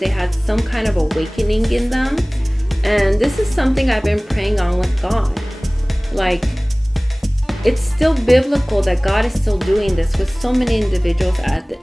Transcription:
0.05 G#1, kick, open hi-hat, cabasa
0.19 open hi-hat
0.32 cabasa
0.47 cabasa
0.58 kick, open hi-hat, cabasa
0.73 open hi-hat, cabasa
0.85 F#1, cabasa
0.99 cabasa
1.11 kick, snare, open hi-hat, cabasa
1.25 open hi-hat, cabasa
1.38 D#1, cabasa
1.52 cabasa
1.64 kick, open hi-hat, cabasa
1.78 open hi-hat, cabasa
1.92 cabasa
2.05 open hi-hat, cabasa
2.18 G#1, kick, open hi-hat, cabasa
2.32 open hi-hat
2.45 cabasa
2.59 cabasa
2.71 kick, open hi-hat, cabasa
2.85 open hi-hat, cabasa
2.98 F#1, cabasa
3.12 cabasa
3.24 G#1, kick, snare, open hi-hat, cabasa
3.38 open hi-hat, cabasa
3.51 cabasa
3.66 cabasa
3.77 kick, open hi-hat, cabasa
3.91 open hi-hat, cabasa
4.04 D#2, cabasa
4.18 open hi-hat, cabasa
4.30 G#1, kick, open hi-hat, cabasa
4.45 open hi-hat
4.58 cabasa
4.72 cabasa
4.83 kick, open hi-hat, cabasa
4.97 open hi-hat, cabasa
5.10 F#1, cabasa
5.25 cabasa
5.37 kick, snare, open hi-hat, cabasa
5.51 open hi-hat, cabasa
5.63 D#1, cabasa
5.78 cabasa
5.90 kick, open hi-hat, cabasa
6.04 open hi-hat, cabasa
6.17 cabasa
6.31 open hi-hat, cabasa
6.43 G#1, kick, open hi-hat, cabasa
6.57 open hi-hat
6.70 cabasa
6.84 cabasa
6.96 kick, open hi-hat, cabasa
7.10 open hi-hat, cabasa
7.23 F#1, cabasa
7.38 cabasa
7.49 G#1, kick, snare, open hi-hat, cabasa
7.64 open hi-hat, cabasa
7.76 cabasa
7.90 cabasa
8.02 kick, open hi-hat, cabasa
8.16 open hi-hat, cabasa
8.29 D#2, cabasa
8.43 open hi-hat, cabasa
8.55 G#1, kick, open hi-hat, cabasa
8.69 open hi-hat
8.83 cabasa
8.97 cabasa
9.08 kick, open hi-hat, cabasa
9.22 open hi-hat, cabasa
9.35 F#1, cabasa
9.50 cabasa
9.61 kick, snare, open hi-hat, cabasa
9.76 open hi-hat, cabasa
9.88 D#1, cabasa
10.03 cabasa
10.14 kick, open hi-hat, cabasa
10.28 open hi-hat, cabasa
10.41 cabasa
10.54 open hi-hat, cabasa
10.67 G#1, kick, open hi-hat, cabasa
10.81 open hi-hat
10.95 cabasa
11.09 cabasa
11.21 kick, open hi-hat, cabasa
11.35 open hi-hat, cabasa
11.47 F#1, cabasa

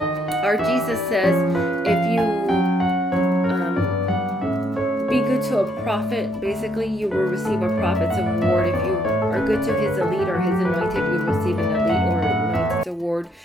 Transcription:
Already playing: F#4 D#5
0.00 D#3
0.28 D#4 F#5
0.59 E3 D4 G4 E5
0.91 E4 D5
1.23 F3 C#4 G#4 C#5
1.55 F4 B4
1.86 F3 F5
2.18 F4 G#5
2.49 F#3 C#4 F#4 G5
2.80 F#4 F#5
3.12 F#3 C#4 E4 C#5
3.44 F#4 A#4
3.76 G2 B3 D4 D5
4.08 G3 F#5
4.41 A2 A3 C#4 E5
4.76 A3 C#5
5.08 D3 A3 D4 C#5
5.77 A2 D5
6.45 D2
7.11 D3 A3 B4
7.45 A2 A4
7.63 C#5
7.77 F#2 D5
7.96 E5
8.10 A2 F#5
8.26 D5
8.42 G2 B3 E5
8.58 C#5
8.73 E2 D5
9.05 A2 A3 C#5
9.22 A4
9.36 C#3 B4
9.53 D5
9.68 D3 C#5
9.86 B4
10.01 E3 A4
10.19 G4
10.34 F#3 F#4
10.51 G4
10.65 E3 B4
10.81 A4
10.96 D3 A3 B4
11.27 G2 A4
11.58 D2 D5
11.75 E5
11.90 F#2 F#5
12.22 A2 A3 F#5
12.54 E2 E5
12.70 C#5

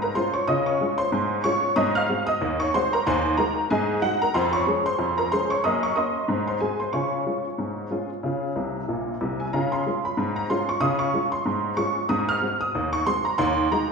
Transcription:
Already playing: G#2
0.02 A#4 A#5
0.15 G#3 C#4 F4 C5 C6
0.33 C#5 C#6
0.48 C#3 F4 D#5 D#6
0.66 C#5 C#6
0.81 G#3 C#4 F4
0.98 C5 C6
1.12 G#2
1.44 G#3 C#4 F4 C#5 C#6
1.76 G#2 C4 D#5 D#6
1.95 F5 F6
2.09 G#3 C4 F#4
2.27 D#5 D#6
2.41 D#2
2.60 C#5 C#6
2.74 G#3 C4 F#4 C5 C6
2.93 A#4 A#5
3.07 D#2 C5 G#5 C6
3.37 G#3 D#4 F#4 A#4 A#5
3.70 G#2 G#4 D#5 G#5
4.02 G#3 D#4 F#4 F#5
4.22 A#4 A#5
4.34 F2 C5 C6
4.53 C#5 C#6
4.67 G#3 C#4 G#4
4.86 C5 C6
4.99 F2
5.18 A#4 A#5
5.32 G#3 C#4 G#4 C5 C6
5.50 C#5 C#6
5.64 F#2 A#3 D#5 D#6
5.83 C#5 C#6
5.96 A#3 C#4 F#4 D#5 C6 D#6
6.28 G#2 C4
6.48 C5 C6
6.60 G#3 C4 F#4 G#4 G#5
6.80 C5 C6
6.93 C#3 F4 C#5 G#5 C#6
7.26 G#3 C#4 F4
7.58 G#2
7.91 G#3 C#4 F4
8.23 C#3 F4
8.56 C2 C3
8.88 A#1 A#2
9.21 C2 C3
9.40 G#5
9.53 C#3 F4 A#5
9.72 C6
9.86 G#3 C#4 F4
10.05 B5
10.17 G#2
10.36 A#5
10.50 G#3 C#4 F4 C6
10.69 C#6
10.80 C#3 F4 D#6
10.99 C#6
11.14 G#3 C#4 F4
11.32 C6
11.46 G#2
11.77 G#3 C#4 F4 C#6
12.09 G#2 C4 D#6
12.29 F6
12.42 G#3 C4 F#4
12.61 D#6
12.75 D#2
12.93 C#6
13.06 G#3 C4 F#4 C6
13.25 A#5
13.38 D#2 C6
13.72 G#3 D#4 F#4 A#5

